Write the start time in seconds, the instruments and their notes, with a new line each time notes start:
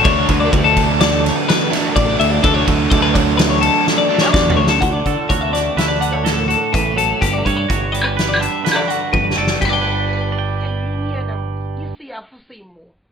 0.04 picked electric bass D2, overdriven electric guitar D3 F#3 A3 D4, clean electric guitar C#5, kick, ride
0.29 picked electric bass D2, clean electric guitar B4, kick, ride
0.40 clean electric guitar D5
0.52 picked electric bass D2, clean electric guitar B4, kick, ride
0.64 clean electric guitar A4
0.77 kick, ride
1.01 clean electric guitar D5, snare, ride
1.24 clean electric guitar C#5, snare, ride
1.37 clean electric guitar B4
1.49 clean electric guitar B4, snare, ride
1.70 overdriven electric guitar D3 F#3 A3 D4, snare, ride
1.96 picked electric bass A1, clean electric guitar D5, kick, ride
2.20 picked electric bass D2, clean electric guitar E5, ride
2.31 clean electric guitar D5
2.42 picked electric bass D2, overdriven electric guitar D3 F#3 A3 D4, clean electric guitar A4, kick, ride
2.54 clean electric guitar C#5
2.66 picked electric bass D2, clean electric guitar B4, kick, ride
2.90 picked electric bass D2, clean electric guitar D5, kick, ride
3.02 clean electric guitar B4
3.14 clean electric guitar C#5, kick, ride
3.37 clean electric guitar B4, snare, ride
3.50 clean electric guitar C#5
3.61 clean electric guitar A4, ride
3.87 snare
3.98 clean electric guitar D5
4.09 overdriven electric guitar D3 F#3 A3 D4
4.18 clean electric guitar C#5, snare
4.33 picked electric bass E2, clean electric guitar D5, kick, snare
4.50 floor tom
4.57 picked electric bass D2, clean electric guitar C#5
4.67 clean electric guitar A4, snare
4.81 picked electric bass D2, clean electric guitar D3 F#5, kick, closed hi-hat
4.93 clean electric guitar D5
5.06 picked electric bass D3, clean electric guitar A4, kick, closed hi-hat
5.29 picked electric bass D2, clean electric guitar F#4 C#5, kick, closed hi-hat
5.41 clean electric guitar E5
5.53 clean electric guitar A3 D5, snare, closed hi-hat
5.77 picked electric bass D2, clean electric guitar B4 E5, snare, closed hi-hat
5.88 clean electric guitar D5
6.00 clean electric guitar D4 F#5, closed hi-hat
6.13 clean electric guitar C#5
6.24 clean electric guitar A2 A4, snare, closed hi-hat
6.48 clean electric guitar F#4 A4, closed hi-hat
6.73 picked electric bass A1, clean electric guitar E3 B4, kick, closed hi-hat
6.96 clean electric guitar F#3 A4, closed hi-hat
7.21 picked electric bass G1, clean electric guitar G2 G4, kick, closed hi-hat
7.33 clean electric guitar D5
7.45 picked electric bass G2, clean electric guitar B4 C#5, kick, closed hi-hat
7.57 clean electric guitar D5
7.68 picked electric bass G1, clean electric guitar F#4 C#5, kick, closed hi-hat
7.92 clean electric guitar G3 D5, closed hi-hat
8.04 clean electric guitar B4
8.17 clean electric guitar B4, snare, closed hi-hat
8.29 clean electric guitar D5
8.39 clean electric guitar D4 E5, closed hi-hat
8.64 clean electric guitar D3 B4, snare, closed hi-hat
8.76 clean electric guitar D5
8.88 clean electric guitar F#4 F#5, closed hi-hat
9.12 picked electric bass G1, clean electric guitar G2 B4, kick, high tom
9.31 snare
9.36 picked electric bass F#1, clean electric guitar A4 D5
9.47 snare
9.61 picked electric bass G1, clean electric guitar G2 G4 B4, kick, crash
9.67 clean electric guitar G3 D5
9.71 clean electric guitar D4 G5
9.81 clean electric guitar B4
10.32 clean electric guitar D5
10.39 clean electric guitar G5